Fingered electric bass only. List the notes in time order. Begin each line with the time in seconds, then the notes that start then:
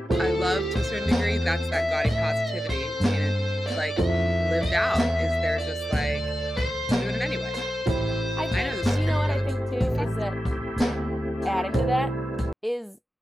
0.11 D2
1.06 E2
2.04 A2
3.00 G2
3.98 F2
4.94 E2
5.92 D2
6.89 B1
7.87 A1
8.83 G1
9.81 A1
10.76 D2
11.74 C2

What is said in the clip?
I love to a certain degree that's that gaudy positivity in it like lived out is they're just like I'm doing it anyway. I think, I know this is you know what I think too is that adding to that is